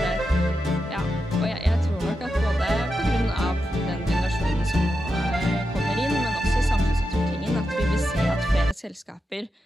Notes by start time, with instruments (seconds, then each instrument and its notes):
Already playing: upright bass E1, accordion E5
0.19 accordion C5
0.29 upright bass D2, steel-string acoustic guitar D3 F3 C4 D4 A4
0.65 steel-string acoustic guitar D3 F3 C4 D4 A4
0.97 upright bass A1, steel-string acoustic guitar D3 F3 C4 D4 A4
1.32 steel-string acoustic guitar D3 F3 C4 D4 A4
1.65 upright bass E2, steel-string acoustic guitar E3 B3 D4 G#4 B4
1.99 upright bass D2, steel-string acoustic guitar E3 B3 D4 G#4 B4
2.24 accordion C#5
2.33 upright bass C#2, steel-string acoustic guitar E3 B3 D4 G#4 B4, accordion D5
2.58 accordion E5
2.69 upright bass B1, steel-string acoustic guitar E3 B3 D4 G#4 B4
2.90 accordion G5
3.03 upright bass A1, steel-string acoustic guitar E3 G3 C#4 E4 A4
3.37 upright bass C#2, steel-string acoustic guitar E3 G3 C#4 E4 A4
3.71 upright bass A#1, steel-string acoustic guitar E3 G3 C#4 E4 A4
4.05 upright bass A1, steel-string acoustic guitar E3 G3 C#4 E4 A4
4.11 accordion A5
4.40 upright bass G1, steel-string acoustic guitar D3 F3 A#3 D4 G4
4.44 accordion A#5
4.66 accordion A5
4.74 upright bass D2, steel-string acoustic guitar D3 F3 A#3 D4 G4
5.07 upright bass C2, steel-string acoustic guitar D3 F3 A#3 D4 G4
5.12 accordion G5
5.32 accordion F5
5.41 upright bass A#1, steel-string acoustic guitar D3 F3 A#3 D4 G4
5.75 upright bass A1, steel-string acoustic guitar D3 G3 D4 E4 A4, accordion A5
6.10 steel-string acoustic guitar D3 G3 D4 E4 A4
6.43 upright bass E1, steel-string acoustic guitar D3 G3 D4 E4 A4
6.78 steel-string acoustic guitar D3 G3 D4 E4 A4
7.12 upright bass D2, steel-string acoustic guitar D3 F3 C4 D4 A4
7.46 steel-string acoustic guitar D3 F3 C4 D4 A4
7.67 accordion C5
7.80 upright bass C2, steel-string acoustic guitar D3 F3 C4 D4 A4
8.02 accordion D5
8.15 upright bass A#1, steel-string acoustic guitar D3 F3 C4 D4 A4, accordion E5
8.37 accordion D5
8.49 upright bass A1, steel-string acoustic guitar D3 G3 D4 E4 A4